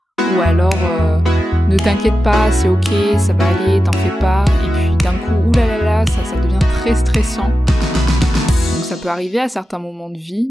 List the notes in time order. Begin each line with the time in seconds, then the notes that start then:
0.18 G#3 B3 E4 F#4
0.45 E2
0.71 G#3 B3 E4 F#4, finger snap
0.98 E2
1.25 G#3 B3 E4 F#4
1.52 E2
1.79 G#3 B3 E4 G#4, finger snap
2.06 B1
2.32 A3 C#4 E4 F#4
2.59 F#2
2.86 A3 C#4 E4 G#4, finger snap
3.13 F#2
3.40 A3 C#4 E4 F#4
3.66 F#2
3.93 A3 C#4 E4 F#4, finger snap
4.20 C#2
4.47 G#3 B3 E4 F#4, kick
4.73 E2
5.00 G#3 B3 E4 F#4, finger snap, kick
5.27 E2
5.54 G#3 B3 E4 F#4, kick
5.80 E2
6.07 G#3 B3 E4 F#4, finger snap, kick
6.34 B1
6.61 A3 B3 D#4 F#4, kick
6.88 B1
7.14 A3 B3 D#4 F#4, finger snap, kick
7.41 B1
7.68 A3 B3 D#4 F#4, kick, snare
7.82 snare
7.95 B1 B5, snare
8.08 snare
8.21 A3 B3 D#4 F#4 A5, kick, snare
8.35 snare
8.48 E2 G#3 B3 E4 F#4, kick, crash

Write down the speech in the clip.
ou alors euh, ne t'inquiète pas, c'est ok, ça va aller, t'en fais pas, et puis d'un coup, oulala, ça devient très stressant. Donc ça peut arriver à certains moments de vie,